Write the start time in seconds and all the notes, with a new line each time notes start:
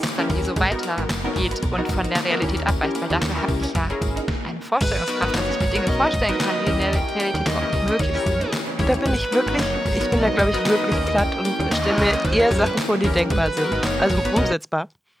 Already playing: E3 C#4 G4
0.03 muted clean electric guitar stroke, snare, clap, closed hi-hat, tambourine
0.18 C#4 E4 G4 A#4
0.29 D#2 A#3, kick, open hi-hat, tambourine
0.45 closed hi-hat
0.56 G#1 F#3 G#3 B3 A#4, kick, closed hi-hat, tambourine
0.71 B3 D#4 F#4 A#4, closed hi-hat
0.83 muted clean electric guitar stroke, closed hi-hat, tambourine
0.98 G#1 B3, closed hi-hat
1.09 F#1, snare, clap, closed hi-hat, tambourine
1.24 B3 C#4 D#4 F#4 A#4
1.36 G#1, muted clean electric guitar stroke, kick, open hi-hat, tambourine
1.51 B3, closed hi-hat
1.63 B1, kick, closed hi-hat, tambourine
1.77 B3 D#4 F#4 A#4
1.89 G#1, muted clean electric guitar stroke, kick, closed hi-hat, tambourine
2.04 D#4, closed hi-hat
2.15 snare, clap, closed hi-hat, tambourine
2.30 B3 D#4 F#4 A#4
2.42 D#2 E3 C#4 E4 G4 A#4, kick, open hi-hat, tambourine
2.57 closed hi-hat
2.69 kick, closed hi-hat, tambourine
2.83 C#4 E4 G4 A#4, muted clean electric guitar stroke
2.95 A#3, closed hi-hat, tambourine
3.10 D#2 G3, closed hi-hat
3.21 D#2 A#3, snare, clap, closed hi-hat, tambourine
3.36 C#4 E4 G4 A#4, muted clean electric guitar stroke
3.48 C#2, kick, open hi-hat, tambourine
3.63 C#4, closed hi-hat
3.75 F#1 A#3 F#4, kick, closed hi-hat, tambourine
3.90 C#4 E4 G#4 A#4, muted clean electric guitar stroke, closed hi-hat
4.02 G#1, kick, closed hi-hat, tambourine
4.16 D#4, closed hi-hat
4.28 kick, snare
4.81 G#1 F#3 G#3 B3 B4 A#5, kick, closed hi-hat, crash, tambourine
4.96 closed hi-hat
5.08 B3 D#4 F#4 A#4, muted clean electric guitar stroke, closed hi-hat, tambourine
5.22 G#1 B3 A#4 D#5, closed hi-hat
5.34 F#1 C#5, snare, clap, closed hi-hat, tambourine
5.49 C#4
5.60 G#1, muted clean electric guitar stroke, kick, open hi-hat, tambourine
5.75 B3 D#4 F#4 A#4, closed hi-hat
5.87 B1 C#4 A#4 C#5 D#5, kick, closed hi-hat, tambourine
6.02 F#3 D#4 B4
6.14 G#1, muted clean electric guitar stroke, kick, closed hi-hat, tambourine
6.28 F#3 B3 D#4 F#4 A#4 B4, closed hi-hat
6.40 F#3 D#4 B4, snare, clap, closed hi-hat, tambourine
6.66 D#2 E3 C#4 E4 G4 A#4, kick, open hi-hat, tambourine
6.82 closed hi-hat
6.93 G5, kick, closed hi-hat, tambourine
7.08 muted clean electric guitar stroke, closed hi-hat
7.20 A#3, closed hi-hat, tambourine
7.34 D#2 G3, closed hi-hat
7.46 D#2 A#3 D#5, snare, clap, closed hi-hat, tambourine
7.61 C#4 E4 G4 A#4, muted clean electric guitar stroke
7.73 C#2, kick, open hi-hat, tambourine
7.88 C#4, closed hi-hat
7.99 D#2 A#3 C#5, kick, closed hi-hat, tambourine
8.14 C#4 E4 G4 A#4, muted clean electric guitar stroke
8.26 F#2, kick, closed hi-hat, tambourine
8.40 D#4, closed hi-hat
8.52 muted clean electric guitar stroke, snare, clap, closed hi-hat, tambourine
8.67 C#4
8.79 D#2 A#3 C#4 E4 G4 C#5, kick, open hi-hat
8.94 closed hi-hat
9.05 G#1 F#3 G#3 B3 B4 A#5, kick, closed hi-hat, tambourine
9.21 closed hi-hat
9.32 B3 D#4 F#4 A#4, muted clean electric guitar stroke, closed hi-hat, tambourine
9.47 G#1 B3 A#4 D#5, closed hi-hat
9.58 F#1 C#5, snare, clap, closed hi-hat, tambourine
9.74 C#4
9.86 G#1, muted clean electric guitar stroke, kick, open hi-hat, tambourine
10.00 B3 D#4 F#4 A#4, closed hi-hat
10.12 B1 C#4 A#4 C#5 D#5, kick, closed hi-hat, tambourine
10.26 F#3 D#4 B4
10.39 G#1, muted clean electric guitar stroke, kick, closed hi-hat, tambourine
10.53 F#3 B3 D#4 F#4 A#4 B4, closed hi-hat
10.65 F#3 D#4 B4, snare, clap, closed hi-hat, tambourine
10.91 D#2 E3 C#4 E4 G4 A#4, kick, open hi-hat
11.07 closed hi-hat
11.18 G5, kick, closed hi-hat, tambourine
11.34 muted clean electric guitar stroke
11.45 A#3, closed hi-hat, tambourine
11.60 D#2 G3, closed hi-hat
11.71 D#2 A#3 D#5, snare, clap, closed hi-hat, tambourine
11.86 C#4 E4 G4 C#5, muted clean electric guitar stroke
11.98 C#2, kick, open hi-hat, tambourine
12.13 A#3, closed hi-hat
12.24 D#2 F#3 C#5, kick, closed hi-hat, tambourine
12.39 C#4 E4 G4 A#4, muted clean electric guitar stroke, closed hi-hat
12.51 F#2, kick, closed hi-hat, tambourine
12.66 G3, closed hi-hat
12.77 muted clean electric guitar stroke, snare, clap, closed hi-hat, tambourine
12.92 A#3
13.04 D#2 C#4 E4 G4 A#4, kick, open hi-hat
13.19 closed hi-hat
13.30 G#1 F#3 G#3 B3 B4 A#5, kick, closed hi-hat, tambourine
13.46 closed hi-hat
13.57 B3 D#4 F#4 G#4, muted clean electric guitar stroke, closed hi-hat, tambourine
13.64 A#4
13.72 G#1 B3 A#4 D#5, closed hi-hat
13.83 F#1 C#5, snare, clap, closed hi-hat, tambourine
13.99 C#4
14.10 G#1, muted clean electric guitar stroke, kick, open hi-hat, tambourine
14.25 B3 D#4 F#4 B4, closed hi-hat
14.36 B1 C#4 A#4 C#5 D#5, kick, closed hi-hat, tambourine
14.51 D#4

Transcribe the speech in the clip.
das dann wie so weitergeht und von der Realität abweicht, weil dafür habe ich ja eine Vorstellungskraft, dass ich mir Dinge vorstellen kann, die in der Realität überhaupt nicht möglich sind. Da bin ich wirklich, ich bin da, glaube ich, wirklich platt und stelle mir eher Sachen vor, die denkbar sind. Also umsetzbar.